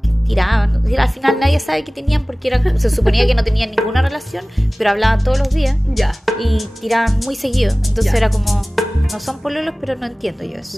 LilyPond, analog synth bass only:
\new Staff \with { instrumentName = "Analog synth bass" } { \clef bass \time 4/4 \key g \lydian \tempo 4 = 96 a,,8. a,,8. a,,16 r8 e,16 r8. a,,16 r8 | a,,8. a,,8. a,,16 r8 e,16 r8. a,,16 r8 | g,,8. g,,8. g,,16 r8 d,16 r8. g,,16 r8 | g,,8. g,,8. g,,16 r8 d,16 r4. | }